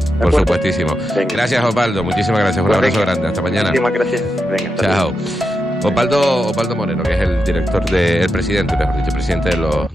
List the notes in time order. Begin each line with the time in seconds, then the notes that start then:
Already playing: D2 D3 F#3 A3 B3 F#4 D5
0.01 closed hi-hat
0.06 closed hi-hat
0.27 A1, kick
0.47 C#3 F#3 A3 E4 C#5, closed hi-hat
0.88 closed hi-hat
1.09 E5, closed hi-hat
1.30 finger snap, closed hi-hat
1.50 closed hi-hat
1.71 closed hi-hat
2.11 F#5, closed hi-hat
2.53 closed hi-hat
2.73 E5, closed hi-hat
2.94 finger snap, closed hi-hat
3.15 C#5, closed hi-hat
3.35 closed hi-hat
3.56 E5
3.76 D3 F#4 B4, closed hi-hat
4.17 closed hi-hat
4.38 D5, closed hi-hat
4.58 finger snap, closed hi-hat
4.79 closed hi-hat
4.99 closed hi-hat
5.41 E5, closed hi-hat
5.82 closed hi-hat
6.02 D5, closed hi-hat
6.12 closed hi-hat
6.23 finger snap, closed hi-hat
6.43 closed hi-hat
6.48 closed hi-hat
6.54 closed hi-hat
6.59 closed hi-hat
6.64 closed hi-hat
7.05 A1 C#3 B3 E4 C#5, kick, closed hi-hat
7.25 A1, kick
7.46 closed hi-hat
7.67 E5, closed hi-hat
7.87 finger snap, closed hi-hat
7.97 A2
8.08 closed hi-hat
8.28 closed hi-hat
8.33 A1
8.69 A1 F#5, kick, closed hi-hat
9.10 closed hi-hat
9.31 E5, closed hi-hat
9.51 finger snap, closed hi-hat
9.72 C#5, closed hi-hat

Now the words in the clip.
¿de Por acuerdo? supuestísimo. Venga. Gracias, Osvaldo. Muchísimas gracias. Un Pues abrazo venga. grande. Hasta mañana. Muchísimas gracias a ti. Venga, hasta Chao. luego. Osvaldo, Osvaldo Moreno, que es el director de, el presidente, mejor dicho, presidente de los,